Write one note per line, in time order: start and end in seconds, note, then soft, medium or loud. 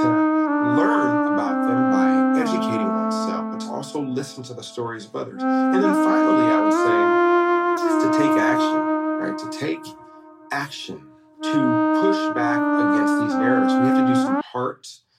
0.00 0.50 D#4 loud
0.48 1.40 D4 medium
1.40 1.48 D4 medium
1.47 2.46 C4 medium
2.45 3.89 A3 medium
5.34 5.79 C4 medium
5.82 5.92 D#4 loud
5.90 5.96 D4 medium
5.95 6.78 D#4 loud
6.77 7.79 F4 loud
7.77 9.78 D#4 loud
11.37 12.31 D#4 medium
12.34 13.25 D4 medium
13.25 13.33 D4 medium
13.31 14.29 C4 medium
14.27 14.41 D#4 medium